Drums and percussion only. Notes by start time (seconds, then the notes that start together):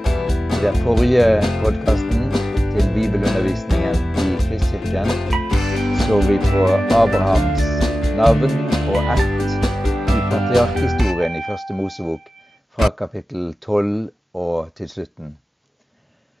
0.06 kick, closed hi-hat
0.29 kick, closed hi-hat
0.51 snare, closed hi-hat
0.74 kick, closed hi-hat
0.97 kick, closed hi-hat
1.20 closed hi-hat
1.42 snare, closed hi-hat
1.64 kick, closed hi-hat
1.88 kick, closed hi-hat
2.11 kick, closed hi-hat
2.34 snare, closed hi-hat
2.57 kick, closed hi-hat
2.79 kick, closed hi-hat
3.03 closed hi-hat
3.25 snare, closed hi-hat
3.48 closed hi-hat
3.70 kick, closed hi-hat
3.94 kick, closed hi-hat
4.17 snare, closed hi-hat
4.39 kick, closed hi-hat
4.62 kick, closed hi-hat
4.85 closed hi-hat
5.08 snare, closed hi-hat
5.30 kick, closed hi-hat
5.53 kick, crash
5.76 closed hi-hat
5.99 kick, snare, closed hi-hat
6.21 kick, closed hi-hat
6.44 kick, closed hi-hat
6.67 closed hi-hat
6.89 snare, closed hi-hat
7.12 closed hi-hat
7.25 snare
7.35 kick, closed hi-hat
7.58 kick, closed hi-hat
7.81 kick, snare, closed hi-hat
8.03 kick, closed hi-hat
8.26 kick, closed hi-hat
8.49 closed hi-hat
8.71 snare, closed hi-hat
8.94 closed hi-hat
9.17 kick, closed hi-hat
9.40 closed hi-hat
9.62 kick, snare, closed hi-hat
9.85 kick, closed hi-hat
10.08 kick, closed hi-hat
10.31 closed hi-hat
10.54 snare, closed hi-hat
10.77 closed hi-hat
10.99 kick, crash
12.82 kick, crash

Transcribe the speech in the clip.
I den forrige podkasten til bibelundervisningen i Kristkirken så vi på Abrahams navn og ett i patriarkhistorien i Første Mosebok fra kapittel 12 og til slutten.